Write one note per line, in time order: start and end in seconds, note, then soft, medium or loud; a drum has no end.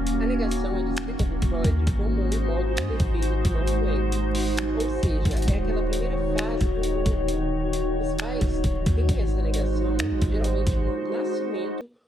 0.00 1.15 D#1 loud
0.00 1.83 D#3 medium
0.00 1.83 A#3 medium
0.00 1.83 C#4 medium
0.00 9.05 F#4 medium
0.07 closed hi-hat medium
0.51 closed hi-hat medium
0.97 finger snap loud
0.97 closed hi-hat medium
1.19 1.41 D#1 loud
1.19 kick loud
1.19 closed hi-hat medium
1.42 1.64 D#1 loud
1.42 kick medium
1.42 closed hi-hat medium
1.64 1.86 D#2 loud
1.64 kick loud
1.64 closed hi-hat medium
1.87 2.79 G#1 loud
1.87 5.44 G#3 medium
1.87 11.81 D#4 medium
1.87 5.44 C5 medium
1.87 kick loud
1.87 closed hi-hat medium
2.32 closed hi-hat medium
2.77 2.90 G#2 loud
2.77 finger snap loud
2.77 closed hi-hat medium
2.88 2.99 G#1 loud
3.00 3.43 G#1 loud
3.00 kick loud
3.00 closed hi-hat medium
3.22 closed hi-hat medium
3.45 4.99 G#1 loud
3.45 kick loud
3.45 closed hi-hat medium
3.67 closed hi-hat medium
4.12 closed hi-hat medium
4.35 open hi-hat medium
4.57 finger snap loud
4.57 closed hi-hat medium
4.80 closed hi-hat medium
5.03 5.25 G#1 loud
5.03 kick medium
5.03 closed hi-hat medium
5.25 5.47 G#1 loud
5.25 kick loud
5.25 closed hi-hat medium
5.31 closed hi-hat medium
5.37 closed hi-hat medium
5.42 closed hi-hat medium
5.48 6.57 D#1 loud
5.48 9.05 D#3 medium
5.48 9.05 C#5 medium
5.48 kick loud
5.48 closed hi-hat medium
5.93 closed hi-hat medium
6.38 finger snap loud
6.38 closed hi-hat medium
6.61 7.04 D#1 loud
6.61 kick loud
6.61 closed hi-hat medium
6.83 closed hi-hat medium
7.06 8.37 D#1 loud
7.06 kick loud
7.06 closed hi-hat medium
7.28 closed hi-hat medium
7.73 closed hi-hat medium
8.19 finger snap loud
8.19 closed hi-hat medium
8.41 8.63 D#1 loud
8.41 kick loud
8.41 closed hi-hat medium
8.64 8.86 D#1 loud
8.64 kick medium
8.64 closed hi-hat medium
8.86 9.08 D#2 loud
8.86 kick loud
8.86 closed hi-hat medium
9.09 10.01 G#1 loud
9.09 11.81 G#3 medium
9.09 11.81 F#4 medium
9.09 11.81 C5 medium
9.09 kick loud
9.09 closed hi-hat medium
9.54 closed hi-hat medium
9.99 10.12 G#2 loud
9.99 finger snap loud
9.99 closed hi-hat medium
10.10 10.21 G#1 loud
10.22 10.65 G#1 loud
10.22 kick loud
10.22 closed hi-hat medium
10.44 closed hi-hat medium
10.67 10.88 G#1 loud
10.67 kick loud
10.67 closed hi-hat medium